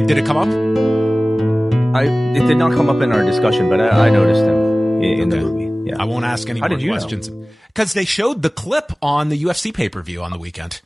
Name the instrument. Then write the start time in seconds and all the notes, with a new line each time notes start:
steel-string acoustic guitar
Already playing: A2 E4
0.12 E4
0.43 A3
0.76 C4
1.39 A2
1.72 B2
2.06 F#4
2.40 B3
2.76 D4
3.14 F#4
3.52 B4
3.91 A2 A3
3.95 C4 E4 C5